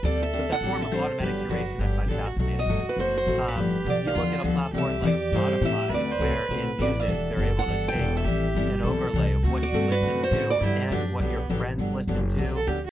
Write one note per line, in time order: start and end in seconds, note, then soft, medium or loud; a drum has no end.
0.03 0.50 D2 medium
0.03 0.23 D3 medium
0.03 0.23 G3 medium
0.03 0.24 C4 medium
0.03 0.23 D4 medium
0.03 0.24 G4 medium
0.03 1.21 A4 loud
0.03 0.20 D5 medium
0.23 0.49 E5 loud
0.33 0.44 D3 medium
0.33 0.44 G3 medium
0.33 0.44 C4 medium
0.33 0.44 D4 loud
0.33 0.44 G4 medium
0.52 0.82 F#5 loud
0.61 1.08 A1 medium
0.61 0.82 D3 medium
0.61 0.82 G3 medium
0.61 0.82 C4 medium
0.61 0.82 D4 medium
0.61 0.82 G4 medium
0.82 0.92 E5 medium
0.92 1.02 D3 medium
0.92 1.02 G3 medium
0.92 1.03 C4 medium
0.92 1.03 D4 medium
0.92 1.03 G4 medium
0.92 1.20 C5 medium
1.20 1.44 G1 medium
1.20 1.40 D3 medium
1.20 1.40 F#3 medium
1.20 1.41 B3 medium
1.20 1.41 D4 medium
1.20 1.51 G4 medium
1.20 1.41 G4 medium
1.20 2.06 B4 medium
1.49 1.75 F#1 medium
1.49 1.61 D3 medium
1.49 1.61 F#3 medium
1.49 1.61 B3 medium
1.49 1.61 D4 medium
1.49 1.80 F#4 medium
1.49 1.61 G4 medium
1.78 2.04 G1 medium
1.78 1.99 D3 medium
1.78 2.00 F#3 medium
1.78 2.00 B3 medium
1.78 1.99 D4 medium
1.78 2.10 G4 medium
1.78 2.00 G4 medium
2.06 2.33 A1 medium
2.06 2.21 D3 medium
2.06 2.27 A4 medium
2.10 2.21 F#3 medium
2.10 2.21 B3 medium
2.10 2.21 D4 medium
2.10 2.21 G4 medium
2.25 2.38 F#4 medium
2.36 2.65 B1 medium
2.36 2.58 B2 medium
2.36 2.58 F#3 medium
2.36 2.58 A3 medium
2.36 2.58 D#4 medium
2.36 3.56 F#4 medium
2.36 2.59 F#4 medium
2.59 2.85 D#5 medium
2.66 2.83 G1 medium
2.66 2.79 B2 medium
2.66 2.79 F#3 medium
2.66 2.79 A3 medium
2.66 2.79 D#4 medium
2.70 2.80 F#4 medium
2.84 muted upright bass stroke soft
2.89 2.99 B4 medium
2.97 3.26 F#1 medium
2.97 3.17 B2 medium
2.97 3.17 F#3 medium
2.97 3.17 A3 medium
2.97 3.18 D#4 medium
2.97 3.18 F#4 medium
2.97 3.15 C5 medium
3.18 3.46 C5 medium
3.26 3.55 A1 medium
3.26 3.38 B2 medium
3.26 3.38 F#3 medium
3.26 3.38 A3 medium
3.26 3.38 D#4 medium
3.26 3.38 F#4 medium
3.48 3.85 B4 medium
3.55 3.84 G1 medium
3.55 3.76 D3 medium
3.55 3.76 F3 medium
3.55 3.76 B3 medium
3.55 3.76 D4 medium
3.55 4.16 G4 loud
3.55 3.76 G4 medium
3.85 4.14 B1 medium
3.85 3.96 D3 medium
3.85 3.96 F3 medium
3.85 3.97 B3 medium
3.85 3.97 D4 medium
3.85 3.97 G4 loud
3.90 4.06 D5 medium
4.07 4.60 F5 medium
4.14 4.43 E2 medium
4.14 4.34 D3 medium
4.14 4.34 F3 medium
4.14 4.35 B3 medium
4.14 4.35 D4 medium
4.14 4.44 F4 medium
4.14 4.35 G4 medium
4.43 4.73 D2 medium
4.43 4.55 D3 medium
4.43 4.55 F3 medium
4.43 4.55 B3 medium
4.43 4.55 D4 medium
4.43 4.56 G4 medium
4.43 4.72 A4 medium
4.73 5.01 C2 medium
4.73 4.93 C3 medium
4.73 4.93 E3 medium
4.73 4.93 G3 medium
4.73 4.93 C4 medium
4.73 4.94 E4 medium
4.73 5.91 G4 loud
4.73 4.94 A4 medium
4.78 5.06 E5 medium
5.02 5.31 E2 medium
5.02 5.14 C3 medium
5.02 5.14 E3 medium
5.02 5.14 G3 medium
5.02 5.14 C4 medium
5.02 5.14 E4 medium
5.02 5.14 A4 loud
5.07 5.35 D5 medium
5.32 5.61 G2 medium
5.32 5.52 C3 medium
5.32 5.52 E3 medium
5.32 5.52 G3 medium
5.32 5.52 C4 medium
5.32 5.52 E4 medium
5.32 5.52 A4 medium
5.36 5.62 C5 medium
5.61 5.89 A2 medium
5.61 5.72 C3 medium
5.61 5.72 E3 medium
5.61 5.73 G3 medium
5.61 5.73 C4 loud
5.61 5.73 E4 medium
5.61 5.73 A4 medium
5.65 5.94 E5 medium
5.89 6.18 D2 medium
5.89 6.11 D3 medium
5.89 6.11 A3 medium
5.89 6.10 C4 medium
5.89 6.11 F#4 medium
5.89 6.11 A4 medium
5.89 6.96 B4 loud
5.94 6.11 D5 medium
6.11 6.69 C5 medium
6.19 6.36 C2 medium
6.19 6.31 D3 medium
6.19 6.31 A3 medium
6.19 6.31 C4 medium
6.19 6.31 F#4 loud
6.19 6.32 A4 medium
6.37 muted upright bass stroke soft
6.49 6.78 B1 medium
6.49 6.69 D3 medium
6.49 6.69 A3 medium
6.49 6.70 C4 medium
6.49 6.70 F#4 medium
6.49 6.70 A4 medium
6.79 7.07 A1 medium
6.79 6.90 D3 medium
6.79 6.90 A3 medium
6.79 6.90 C4 medium
6.79 6.90 F#4 medium
6.79 6.90 A4 medium
6.79 7.00 D5 medium
7.00 7.39 E5 medium
7.06 7.36 E1 medium
7.06 7.28 E3 medium
7.06 7.28 B3 medium
7.06 7.28 D4 medium
7.06 7.28 G4 medium
7.06 8.26 A4 loud
7.37 7.66 F#1 medium
7.37 7.49 E3 medium
7.37 7.49 B3 medium
7.37 7.49 D4 medium
7.37 7.49 G4 loud
7.59 7.87 F#5 loud
7.66 7.95 G1 medium
7.66 7.87 E3 medium
7.66 7.87 B3 medium
7.66 7.87 D4 medium
7.66 7.87 G4 medium
7.88 8.14 G5 loud
7.95 8.24 E1 medium
7.95 8.08 E3 medium
7.95 8.08 B3 medium
7.95 8.09 D4 medium
7.95 8.08 G4 medium
8.17 8.70 E5 medium
8.25 8.54 A1 medium
8.25 8.45 E3 medium
8.25 8.46 G3 medium
8.25 8.46 C4 medium
8.25 8.46 E4 medium
8.25 8.85 G4 loud
8.25 8.46 A4 medium
8.55 8.83 G1 medium
8.55 8.66 E3 medium
8.55 8.66 G3 medium
8.55 8.67 C4 loud
8.55 8.67 E4 medium
8.55 8.67 A4 loud
8.83 9.13 B1 medium
8.83 9.04 E3 medium
8.83 9.04 G3 medium
8.83 9.04 C4 medium
8.83 9.04 E4 medium
8.83 9.44 A4 loud
8.83 9.05 A4 medium
9.14 9.42 C2 medium
9.14 9.25 E3 medium
9.14 9.25 G3 medium
9.14 9.26 C4 medium
9.14 9.25 E4 medium
9.14 9.26 A4 medium
9.42 9.72 D2 medium
9.42 9.63 D3 medium
9.42 9.63 A3 medium
9.42 9.63 C4 medium
9.42 10.60 F#4 loud
9.42 9.64 F#4 medium
9.42 9.63 A4 medium
9.63 9.89 D5 loud
9.72 10.01 G2 medium
9.72 9.84 D3 medium
9.72 9.84 A3 loud
9.72 9.84 C4 loud
9.72 9.84 F#4 loud
9.72 9.84 A4 loud
9.92 10.23 B4 loud
10.01 10.30 F#2 medium
10.01 10.22 D3 medium
10.01 10.22 A3 medium
10.01 10.22 C4 medium
10.01 10.22 F#4 medium
10.01 10.22 A4 medium
10.23 10.48 C5 medium
10.31 10.60 A2 medium
10.31 10.42 D3 medium
10.31 10.43 A3 medium
10.31 10.43 C4 loud
10.31 10.43 F#4 medium
10.31 10.43 A4 medium
10.50 10.62 D5 loud
10.61 10.89 G2 medium
10.61 10.80 D3 medium
10.61 10.81 F#3 medium
10.61 10.81 B3 medium
10.61 10.81 D4 medium
10.61 10.88 E4 medium
10.61 10.81 G4 medium
10.61 11.46 G4 medium
10.90 11.19 F#2 medium
10.90 11.01 D3 medium
10.90 11.02 F#3 loud
10.90 11.02 B3 loud
10.90 11.17 D4 medium
10.90 11.02 D4 loud
10.90 11.02 G4 loud
11.18 11.48 B1 medium
11.18 11.40 D3 medium
11.18 11.40 F#3 medium
11.18 11.63 B3 medium
11.18 11.40 B3 medium
11.18 11.40 D4 medium
11.18 11.40 G4 medium
11.50 11.78 A1 medium
11.50 11.60 D3 medium
11.50 11.60 F#3 medium
11.50 11.60 B3 loud
11.50 11.60 D4 medium
11.50 11.60 G4 loud
11.78 12.07 G1 medium
11.78 11.98 D3 medium
11.78 11.98 F#3 medium
11.78 11.98 B3 medium
11.78 11.98 D4 medium
11.78 11.99 G4 medium
12.07 12.36 F#1 medium
12.07 12.19 D3 medium
12.07 12.19 F#3 medium
12.07 12.19 B3 medium
12.07 12.19 D4 medium
12.07 12.19 G4 medium
12.37 12.66 B1 medium
12.37 12.57 D3 medium
12.37 12.57 F#3 medium
12.37 12.57 B3 medium
12.37 12.57 D4 medium
12.37 12.57 G4 medium
12.56 12.69 A4 medium
12.67 12.89 D2 medium
12.67 12.78 D3 medium
12.67 12.78 F#3 medium
12.67 12.78 B3 medium
12.67 12.78 D4 medium
12.67 12.84 G4 medium
12.67 12.78 G4 medium
12.86 12.89 F#4 medium